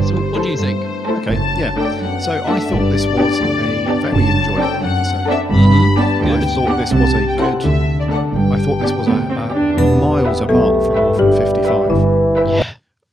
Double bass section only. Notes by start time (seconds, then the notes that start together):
Already playing: G1
1.31 F#1
2.71 G1
4.12 F#1
5.51 G1
6.92 C2
7.63 D2
8.34 G1
9.78 E1
10.48 B1
11.18 G1
11.89 G1